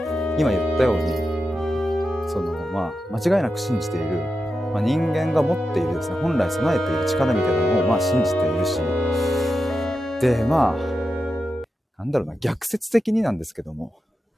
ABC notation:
X:1
M:6/8
L:1/16
Q:3/8=41
K:G#m
V:1 name="Clarinet"
d6 z6 | B4 e2 d B c2 B G | A2 B2 c2 d6 | B4 e c d2 B2 A2 |]
V:2 name="Alto saxophone"
G6 =G4 z2 | G6 B6 | A6 G2 F2 F2 | G4 z2 A6 |]
V:3 name="Tenor saxophone"
D6 =G2 ^G2 A2 | z6 B,6 | D6 F2 C2 D2 | C8- C2 z2 |]
V:4 name="Bass clarinet" clef=bass
D,,8- D,,2 z2 | G,,12 | F,,12 | E,,4 z2 D,,6 |]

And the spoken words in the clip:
今言ったように、その、まあ、間違いなく信じている、まあ、人間が持っているですね、本来備えている力みたいなのを、まあ、信じているし、で、まあ、なんだろうな、逆説的になんですけども、